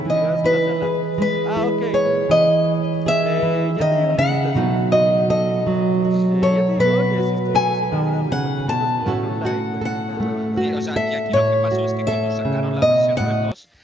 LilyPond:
<<
  \new Staff \with { instrumentName = "Steel-string acoustic guitar" } { \time 6/8 \key e \major \tempo 4. = 53 dis''8 b'4 b'4 cis''8 | dis''4 e''4 dis''8 fis''8~ | fis''8 dis''8 dis''4 r8 cis''8 | b'4 gis''4 fis''8 a''8~ |
a''8 fis''8 fis''4 r8 e''8 | cis''4 e''4 dis''8 fis''8 | }
  \new Staff \with { instrumentName = "Nylon-string guitar" } { \time 6/8 \key e \major << { b8 e'8 gis'4 e'8 gis'8~ | gis'4 gis'2 | <fis dis' fis' a'>8 fis'8 a'4 fis'8 a'8 | r8 fis'8 a'2 |
<a cis' fis' a'>8 fis'8 a'4 fis'8 a'8 | r8 fis'8 a'2 | } \\ { e4. gis4. | e4. e8 dis8 cis8 | b,4. fis4. | b,4. dis8 cis8 b,8 |
a,4. a4. | a,4. cis8 b,8 a,8 | } >> }
>>